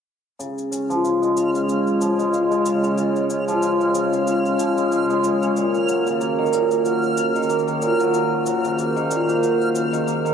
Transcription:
0.39 C#3 G#3 F4 C#5 F6, shaker
0.58 shaker
0.71 C#4, shaker
0.90 F3, shaker
1.04 F4, shaker
1.22 G#3, shaker
1.36 C#3, shaker
1.54 F4, shaker
1.68 C#4, shaker
1.87 shaker
2.01 F3, shaker
2.18 G#3, shaker
2.33 F4, shaker
2.51 G#3, shaker
2.65 C#3, shaker
2.83 C#4, shaker
2.97 C#3, shaker
3.16 shaker
3.30 C#4, shaker
3.48 F3, shaker
3.62 F4, shaker
3.80 G#3, shaker
3.95 C#3, shaker
4.13 F4, shaker
4.27 C#4, shaker
4.46 shaker
4.59 F3, shaker
4.77 G#3, shaker
4.92 F4, shaker
5.10 G#3, shaker
5.24 C#3, shaker
5.42 C#4, shaker
5.55 A#2 D#3 A#3 F#4, shaker
5.74 shaker
5.89 F#3, shaker
6.07 C#3, shaker
6.20 A#3, shaker
6.39 D#3
6.46 shaker
6.53 A#2, shaker
6.71 A#3, shaker
6.85 F#3, shaker
7.03 shaker
7.17 C#3, shaker
7.35 D#3, shaker
7.43 shaker
7.49 A#3, shaker
7.59 shaker
7.67 D#3, shaker
7.82 A#2, shaker
8.00 F#3, shaker
8.14 A#2 C5, shaker
8.46 F#3, shaker
8.64 C#3, shaker
8.78 A#3, shaker
8.96 D#3, shaker
9.11 A#2, shaker
9.29 A#3, shaker
9.43 F#3, shaker
9.61 shaker
9.75 C#3, shaker
9.93 D#3, shaker
10.07 A#3, shaker
10.25 D#3, shaker

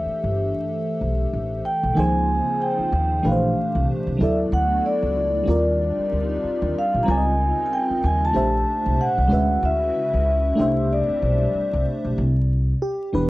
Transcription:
Already playing: E3 A3 D4 G4 A4 E5
0.06 muted upright bass stroke
0.24 G1
1.01 B1
1.33 A1
1.65 G5
1.83 B1
1.93 C#3 D#3 A#3 C4 D#4 F4
1.97 C#2 F3 G#4 C5 G#5
2.62 G5
2.79 muted upright bass stroke
2.93 D#2
3.23 A#1 A#2 E3 A3 D4 G4 B4
3.27 F5
3.32 C5
3.75 C2
4.07 C2
4.17 D2 F#3 A3 B3 D4 E4 F#4
4.21 A4 D5 E5
4.52 D2 F#5
4.86 D5
5.03 C#2
5.43 G3 C4 D4 D#4 F4 G4
5.47 D#2 A#4 D5
5.98 muted upright bass stroke
6.12 D2
6.44 muted upright bass stroke
6.62 D#2
6.78 F5
6.94 A#1
7.03 G3 C4 A#5
7.08 C#2 C#3 C4 D#4 F4 A#4 D5 G#5
7.17 D#5
7.66 G#5
7.73 G5
7.90 muted upright bass stroke
8.04 D#2 G#5
8.25 A5
8.33 A#1 A#2 A3 D4 G4 C5 E5
8.86 C2
9.01 F#5
9.18 C2
9.27 D2 C#3 G#3 C#4 E4 F#4
9.32 B4 E5
9.63 D2 E5
10.14 C#2
10.55 G3 A3 C4 D4 G4
10.59 C2 C5 E5
10.93 D5
11.10 muted upright bass stroke
11.22 B1
11.55 muted upright bass stroke
11.73 C2
12.05 B1
12.18 C2
12.82 G4
13.13 E1 E3 B3 D4 B4

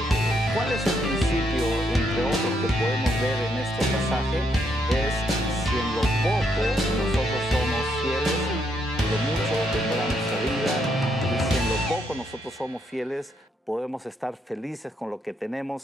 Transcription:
Already playing: D3 C6
0.11 A1 A2 A5, kick, open hi-hat
0.31 G5
0.47 G1 G2 E5
0.67 C5
0.86 A4, snare, open hi-hat
1.03 G4
1.21 A1 A2 E4, kick
1.59 open hi-hat
1.95 G1 G2, kick
2.32 G2 G3, snare, open hi-hat
2.69 A1 A2, kick
3.06 A1 A2, kick, open hi-hat
3.80 C2 C3, snare, open hi-hat
4.54 D2 D3, kick, open hi-hat
4.91 A1 A2, kick
5.28 snare, open hi-hat
5.65 D2 D3 C6, kick
6.03 A1 A2 A5, kick, open hi-hat
6.24 G5
6.40 G1 G2 E5
6.62 C5
6.77 A4, snare, open hi-hat
6.98 G4
7.14 A1 A2 A4, kick
7.51 D2 D3, kick, open hi-hat
8.25 snare, open hi-hat
8.98 A1 A2 E3 A3 C#4, kick, crash
9.02 E4
9.36 A4 C#5, kick, crash
9.54 crash
9.73 A4 C#5, kick, crash
9.92 crash
10.10 A4 C#5, kick, crash
10.29 crash
10.47 C5 E5, kick, crash
10.66 snare
10.84 C5 E5, high tom
11.02 mid tom
11.21 C5 E5, mid tom
11.40 floor tom
11.49 A1 A2 E3 A3 C#4, kick, snare, crash
11.54 E4
11.60 A5

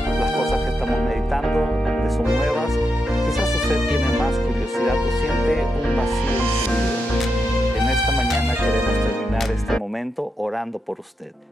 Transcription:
0.04 D#1 D#3 A#3 D#4 G4 A#4 G5
0.33 A#3 D#4 G4 A#4
0.48 D#1
0.60 D#1
0.87 D#1 A#3 D#4 F#4 A#4
0.95 G4
1.15 D#1
1.42 D#1 A#3 D#4 G4 A#4
1.70 G1
1.85 A#3 D#4 G4 A#4
1.98 A1
2.25 A#1 A#2 A#3 D4 F4 A#4 C5
2.53 A#3 D4 F4 A#4
2.68 A#1
2.80 A#1
3.07 A#1 A#3 D4 F4 A#4 C5
3.35 A#1 D5
3.62 A#1 A#3 D4 F4 A#4 D#5
3.90 D2 D5
4.06 A#3 D4 F4 A#4
4.18 F1 A#3 C4 F4 A#4 C5
4.46 A#4
4.74 A#3 C4 F4 C5
4.89 F1
5.01 F1
5.28 F1 A#3 C4 F4 A#4 D5
5.45 D#5
5.55 F1 F5, reverse cymbal
5.83 F1 A#3 C4 F4 A#4
5.99 A5
6.11 F1 A#5
6.27 A#3 C4 F4 A#4
6.38 A1 C6
6.66 A#1 A#2 A#3 C4 F4 A#4 C5, downlifter
7.09 A#1 A#3 C4 F4 A#4 C5
7.21 A#1 C5, clap
7.48 A#1
7.76 A#1 G5
8.03 A#1
8.30 D2 F5, clap
8.58 G1 A#3 C4 F4 A#4 C5 D#5
8.85 G#1 G#2 A#3 C4 D#4 G#4 A#4
9.28 G#1
9.40 G#1, clap
9.68 G#1 A#3 C4 D#4 G#4 A#4 D5

